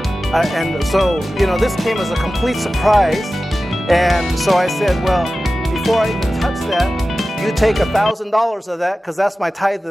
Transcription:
<<
  \new Staff \with { instrumentName = "Clean electric guitar" } { \time 7/8 \key e \minor \tempo 4 = 155 b'8 d''8 a'16 d''16 fis''8 d''16 b'16 e''8 d''8 | b'8 cis''8 a'16 cis''16 e''8 cis''16 b'16 e''8 d''8 | b'8 d''8 a'16 d''16 fis''8 d''16 b'16 e''8 d''8 | fis'8 r16 b'16 c''16 b'16 b'8 g'8 d''8 b'16 c''16 |
fis'8 r16 b'16 c''16 b'16 b'8 g'8 d''8 b'16 c''16 | fis'8 r16 b'16 c''16 b'16 b'8 g'8 d''8 b'16 c''16 | }
  \new Staff \with { instrumentName = "Clean electric guitar" } { \clef bass \time 7/8 \key e \minor << { fis'8 b4 d'2 | fis'8 g4 b2 | fis'8 b4 b16 d'4.~ d'16 | d'16 e'8. g4. g4 |
e'4 g4. g4 | e'4 g4. g4 | } \\ { <g, d>4 d4 e,8 fis,8 g,8 | a,4 e4 cis8 b,8 a,8 | g,4 d4 a,8 g,8 fis,8 | e,8 e4 e8 b,4 e8 |
e,8 e4 e8 b,4 e8 | e,8 e4 e8 b,4 e8 | } >> }
  \new Staff \with { instrumentName = "Picked electric bass" } { \clef bass \time 7/8 \key e \minor g,,8. g,,8 r16 g,,8 r16 b,,8 r16 aes,,8 | a,,8. a,,8 r16 a,,8 r16 cis,8 r16 e,8 | g,,8. g,,8 r16 g,,8 r16 b,,8 r16 d,8 | e,8. d,8 r16 d8 d,8. e,16 r16 d,16 |
b,,8. e,8. b,,8 d,16 e,8 r16 e,16 r16 | e,8. d,8 r16 d8 d,8. e,16 r16 d,16 | }
  \new DrumStaff \with { instrumentName = "Drums" } \drummode { \time 7/8 <hh bd>8 <hh bd>8 <hh sn>8 hh8 <hh bd>8 <hh bd>8 <hh sn>8 | <hh bd>8 <hh bd>8 <hh sn>8 <hh sn>8 <hh bd>8 <hh bd>8 hh8 | <hh bd>8 <hh bd>8 <hh sn>8 <hh sn>8 <bd sn>8 toml8 tomfh8 | <cymc bd>8 <hh bd>8 <hh sn>8 hh8 <hh bd sn>8 <hh bd>8 hh8 |
<hh bd>8 <hh bd>8 <hh sn>8 <hh sn>8 <hh bd>8 <hh bd>8 hh8 | <hh bd>8 <hh bd>8 <hh sn>8 <hh sn>8 <hh bd sn>8 <hh bd sn>8 hh8 | }
>>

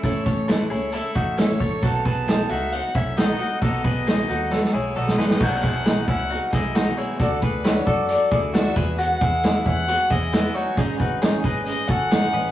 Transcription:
<<
  \new Staff \with { instrumentName = "Violin" } { \time 4/4 \key b \mixolydian \tempo 4 = 134 cis''4 b'8 cis''8 e''4 cis''4 | a''8 a''4 e''8 fis''8 e''8 dis''4 | dis''2 b'8 cis''8 dis''4 | fis''4. fis''4 dis''4 cis''8 |
d''8 b'8 cis''8 d''8 d''8 d''8 e''4 | fis''4. fis''4 dis''4 cis''8 | dis''8 b'8 cis''8 dis''8 dis''8 fis''4. | }
  \new Staff \with { instrumentName = "Clean electric guitar" } { \time 4/4 \key b \mixolydian <e' a'>8 <a' cis''>8 <e' a'>8 <e' gis'>8 <e' a'>8 <dis' fis'>8 <cis' e'>8 <a' cis''>8 | <fis' a'>8 <gis' b'>8 <dis' gis'>8 <dis' fis'>4 <cis' e'>8 <b dis'>8 <dis' fis'>8 | <fis' a'>8 <gis' b'>8 <dis' gis'>8 <dis' fis'>8 <fis' a'>8 <e' gis'>8 <fis' a'>8 <gis' b'>8 | <dis' fis'>8 <e' gis'>8 <dis' gis'>8 <cis' e'>8 <dis' fis'>8 <e' gis'>8 <dis' fis'>8 <e' gis'>8 |
<fis' a'>8 <gis' b'>8 <fis' b'>8 <fis' a'>4 <e' gis'>8 <d' fis'>8 <gis' b'>8 | <b fis'>8 <e' gis'>8 <e' gis'>8 <cis' e'>8 <b fis'>8 <e' gis'>8 <b e'>8 <dis' fis'>8 | <dis' gis'>8 <dis' fis'>8 <dis' gis'>8 <gis' b'>4 <fis' a'>8 <dis' gis'>8 <b' dis''>8 | }
  \new Staff \with { instrumentName = "Twelve-string acoustic guitar" } { \time 4/4 \key b \mixolydian <a, e a cis' e' a'>4 <a, e a cis' e' a'>8 <a cis' e' a'>8 <a cis' e' a'>4 <a, e a cis' e' a'>8 <a cis' e' a'>8 | <b, dis fis b dis' a'>4 <b, dis fis b dis' a'>8 <fis b dis' a'>8 <fis b dis' a'>4 <b, dis fis b dis' a'>8 <fis b dis' a'>8 | <b, dis fis b dis' a'>4 <b, dis fis b dis' a'>8 <fis b dis' a'>8 <fis b dis' a'>4 <b, dis fis b dis' a'>8 <fis b dis' a'>8 | <b, dis fis b dis' gis'>8 <fis b dis' gis'>8 <b, dis fis b dis' gis'>8 <fis b dis' gis'>8 <fis b dis' gis'>8 <fis b dis' gis'>8 <b, dis fis b dis' gis'>4 |
<d fis d' fis' a'>8 <d' fis' a'>8 <d fis d' fis' a'>8 <d' fis' a'>8 <fis d' fis' a'>8 <d' fis' a'>8 <d fis d' fis' a'>8 <e fis b e' gis'>8~ | <e fis b e' gis'>8 <b e' gis'>8 <e fis b e' gis'>8 <b e' gis'>8 <fis b e' gis'>8 <b e' gis'>8 <e fis b e' gis'>4 | <gis, cis gis cis' dis' gis'>8 <gis cis' dis' gis'>8 <gis, cis gis cis' dis' gis'>8 <gis cis' dis' gis'>8 <gis cis' dis' gis'>8 <gis cis' dis' gis'>8 <gis, cis gis cis' dis' gis'>4 | }
  \new Staff \with { instrumentName = "Picked electric bass" } { \clef bass \time 4/4 \key b \mixolydian a,,8 a,,4 cis,8. r16 a,,4 a,,8 | b,,8 b,,4 cis,8. r16 b,,4 r8 | b,,8 b,,4 dis,8. r16 b,,8 b,,8 gis,,8 | b,,8 b,,4 cis,8. r16 b,,4 r8 |
d,8 d,4 fis,8. r16 d,4 e,8~ | e,8 e,4 e,8. r16 e,4 r8 | gis,,8 gis,,4 gis,,8. r16 gis,,4 a,,8 | }
  \new DrumStaff \with { instrumentName = "Drums" } \drummode { \time 4/4 <hh bd>8 <hh bd>8 <hh sn>8 hh8 hh8 <hh bd>8 <hh sn>8 <hh bd>8 | <hh bd>8 <hh bd>8 <hh sn>8 hh8 hh8 <hh bd>8 <hh sn>8 hh8 | <hh bd>8 <hh bd>8 <hh sn>8 hh8 sn16 sn8. r16 sn16 sn16 sn16 | <cymc bd>8 <hh bd>8 <hh sn>8 <hh bd>8 hh8 <hh bd sn>8 <hh sn>8 hh8 |
<hh bd>8 <hh bd>8 <hh sn>8 <hh bd>8 hh8 <hh bd>8 <hh sn>8 <hh bd>8 | hh8 <hh bd>8 <hh sn>8 <hh bd>8 hh8 <hh bd>8 <hh sn>8 hh8 | <hh bd>8 <hh bd>8 <hh sn>8 <hh bd>8 hh8 <hh bd>8 <hh sn>8 hho8 | }
>>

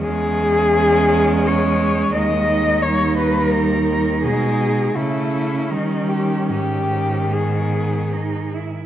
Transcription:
<<
  \new Staff \with { instrumentName = "Cello" } { \time 3/4 \key gis \minor \tempo 4 = 83 gis'2 cis''4 | dis''4 cis''8 b'8 ais'4 | gis'4 e'4 dis'8 g'8 | g'4 gis'4. r8 | }
  \new Staff \with { instrumentName = "Cello" } { \time 3/4 \key gis \minor cis'2. | dis'2.~ | dis'4 cis'2~ | cis'4 b4 dis'8 e'8 | }
  \new Staff \with { instrumentName = "Cello" } { \clef bass \time 3/4 \key gis \minor gis2.~ | gis4 g2 | gis4 a4 g4 | dis2~ dis8 r8 | }
  \new Staff \with { instrumentName = "Cello" } { \clef bass \time 3/4 \key gis \minor e,2. | dis,2. | b,4 cis4 dis4 | gis,2~ gis,8 r8 | }
>>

